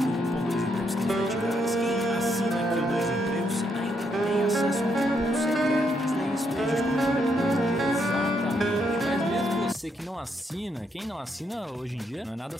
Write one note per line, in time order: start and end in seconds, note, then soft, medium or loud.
0.04 0.41 A#2 medium
0.04 0.41 F3 loud
0.45 0.64 A#2 medium
0.45 0.64 F3 medium
0.66 1.02 A#2 loud
0.66 1.02 G3 loud
1.06 1.25 A#2 medium
1.06 1.25 G3 medium
1.06 1.28 G3 loud
1.27 1.63 A#2 medium
1.27 1.64 G#3 medium
1.27 2.46 A#3 loud
1.67 1.86 A#2 medium
1.67 1.86 G#3 medium
1.87 2.24 A#2 medium
1.87 2.24 G3 medium
2.28 2.47 A#2 medium
2.28 2.47 G3 medium
2.48 2.85 A#2 medium
2.48 2.85 F3 loud
2.48 2.70 F3 medium
2.71 2.93 F3 medium
2.89 3.08 A#2 medium
2.89 3.08 F3 medium
2.89 3.50 A#3 loud
3.10 3.46 A#2 medium
3.10 3.46 G3 loud
3.50 3.68 A#2 medium
3.50 3.69 G3 medium
3.71 4.07 A#2 medium
3.71 4.07 G#3 medium
4.11 4.30 A#2 medium
4.11 4.30 G#3 medium
4.11 4.52 G#3 loud
4.31 4.68 A#2 medium
4.31 4.68 G3 medium
4.54 4.73 C#4 medium
4.72 4.91 A#2 medium
4.72 4.91 G3 medium
4.72 4.93 A#3 medium
4.92 5.29 D#3 medium
4.92 5.29 A#3 medium
4.92 5.17 C#4 medium
5.15 5.37 A#3 medium
5.32 5.51 D#3 medium
5.32 5.52 A#3 medium
5.32 5.54 D#4 medium
5.54 5.90 D#3 medium
5.54 5.90 C4 loud
5.54 5.93 D#4 loud
5.94 6.12 D#3 medium
5.94 6.13 C4 medium
6.14 6.51 D#3 medium
6.14 6.51 C#4 loud
6.55 6.73 D#3 medium
6.55 6.96 A#3 loud
6.55 6.73 C#4 medium
6.75 7.12 D#3 medium
6.75 7.12 C4 medium
6.98 7.20 C#4 medium
7.16 7.34 D#3 medium
7.16 7.37 A#3 medium
7.16 7.34 C4 medium
7.36 7.72 A#2 medium
7.36 7.72 F3 loud
7.36 7.59 C#4 medium
7.58 7.77 A#3 loud
7.76 7.94 A#2 medium
7.76 7.95 F3 medium
7.76 8.00 C#4 loud
7.97 8.33 A#2 medium
7.97 8.34 G3 loud
7.97 8.37 D4 loud
8.37 8.55 A#2 medium
8.37 8.56 G3 medium
8.56 8.93 A#2 loud
8.56 8.94 G#3 loud
8.60 8.82 G#3 loud
8.81 8.99 A#3 loud
8.97 9.16 A#2 medium
8.97 9.16 G#3 medium
8.97 9.19 C#4 medium
9.17 9.54 A#2 medium
9.17 9.54 G3 medium
9.17 9.72 F4 loud
9.57 9.72 A#2 medium
9.57 9.72 G3 medium